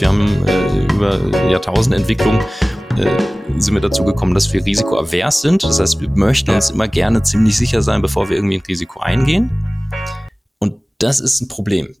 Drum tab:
HH |x--x--x--x--x--x--x--x--x--x--x-----------------|------------------------------------------------|------------------------------------------------|
SD |------------r--------------------r--o-------o---|------------------------------------------------|------------------------------------------------|
T2 |----------------------------------------o-------|------------------------------------------------|------------------------------------------------|
BD |o-----------o-----------o-----------o-----------|------------------------------------------------|------------------------------------------------|